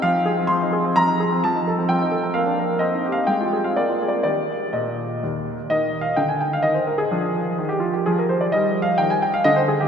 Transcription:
0.02 F3 F5
0.14 D#4
0.26 G#4
0.38 C4
0.47 F3 C6
0.62 D#4
0.73 G#4
0.85 C4
0.96 F3 A#5
1.07 D#4
1.20 G#4
1.32 C4
1.44 F3 A5
1.55 D#4
1.67 A4
1.78 C4
1.89 F3 G5
2.02 D#4
2.12 A4
2.24 C4
2.34 A#3 F5
2.46 D4
2.59 A#4
2.70 A#3
2.79 C4 D#5
2.93 D#4
3.06 G4
3.12 F5
3.17 D#4
3.27 G#3 G5
3.41 F4
3.53 G#4
3.64 C4 F5
3.76 A#3 D5
3.90 F4
4.02 G#4
4.08 D5
4.13 A#3
4.23 D#3 D#4 G4 D5
4.73 A#2 D#5
5.23 D#2
5.70 D#3 D#4 D#5
6.01 F5
6.16 D3 G5
6.28 G#5
6.41 G5
6.53 F5
6.63 D#3 D#5
6.74 C5
6.87 A#4
6.98 G#4
7.11 F3 D4
7.58 D#3
7.69 G4
7.80 F4
7.94 G4
8.06 F3 G#4
8.19 A#4
8.29 C5
8.41 D5
8.52 G3 D#4 D#5
8.82 F5
8.98 D#3 G5
9.10 G#5
9.22 G5
9.34 F5
9.44 D3 D#5
9.56 C5
9.68 G#4
9.81 G4

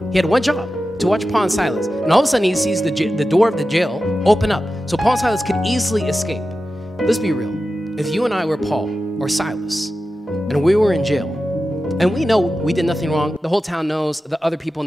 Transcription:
Already playing: F#2 C#3 B4
0.00 F#3
0.25 A#4
0.49 B4
0.74 A#4
0.99 G#2 G#4
1.37 F#4
1.51 G#3 G#4
1.63 A#4
1.76 B4
1.90 C#5
2.02 D#5
2.53 G#2 C#5
3.03 G#3
3.53 B4
4.01 F#2 B4
4.51 C#3
4.99 G#5
5.49 F#2 F#5
6.00 F#3 D#5
6.99 G#2 B4
7.53 D#3
8.04 A#4
8.59 G#2 G#4
9.17 D#3
10.27 F#2 B4
10.47 B3
10.65 C#3
10.82 F#3 C#5
11.01 C#3
11.19 B3
11.34 C#3 C#5
11.53 D#3
11.70 C#3 A#4
11.84 F#2 B4
12.02 B3
12.18 C#3
12.33 F#3 C#5
12.46 B4
12.53 C#3
12.60 A#4
12.71 B3
12.86 C#3 B4
13.03 D#3
13.10 A#4
13.20 C#3

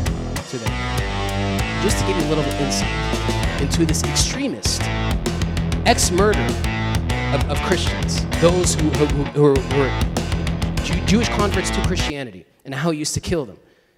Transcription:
0.06 E1 E2, kick, ride
0.36 muted distorted electric guitar stroke, muted picked electric bass stroke, ride
0.66 B1 B2, kick, ride
0.97 G1 G2, kick, ride
1.29 ride
1.58 A1 A2, kick, ride
1.87 G1 G2, kick, ride
2.20 snare, ride
2.51 ride
2.81 A1 A2, high tom
3.13 snare
3.28 snare
3.42 E1 E2, kick, china
3.58 E1 E2, kick
3.73 E1 E2, kick
3.89 E1 E2, kick
4.04 D2 D3, snare, china
4.19 E1 E2, kick
4.34 muted distorted electric guitar stroke, muted picked electric bass stroke
4.65 E1 E2, kick, china
4.81 A1 A2, kick
5.10 E1 E2, kick
5.26 E1 E2, snare, china
5.41 E1 E2, kick
5.57 E1 E2, kick
5.72 E1 E2, kick
5.87 kick, china
6.02 E1 E2, kick
6.18 E1 E2, kick
6.32 A#1 A#2, kick
6.48 E1 E2, snare, china
6.64 A1 A2, kick
6.94 E1 E2, kick
7.09 B1 B2, kick, china
7.40 E1 E2, kick
7.55 D2 D3, kick
7.71 E1 E2, snare, china
7.86 G1 G2, kick
8.00 E1 E2, kick
8.15 E1 E2, kick
8.32 E1 E2, kick, crash, china
8.47 E1 E2, kick
8.64 E1 E2, kick
8.78 E1 E2, kick
8.93 D2 D3, snare, china
9.09 E1 E2, kick
9.24 muted picked electric bass stroke, muted distorted electric guitar stroke
9.55 E1 E2, kick, china
9.71 A1 A2, kick
10.01 E1 E2, kick
10.15 E1 E2, snare, china
10.32 E1 E2, kick
10.47 E1 E2, kick
10.62 E1 E2, kick
10.77 kick, china
10.91 E1 E2, kick
11.07 E1 E2, kick
11.21 A#1 A#2, kick
11.36 E1 E2, snare, china
11.52 A1 A2, kick
11.84 E1 E2, kick
11.99 B1 B2, kick, china

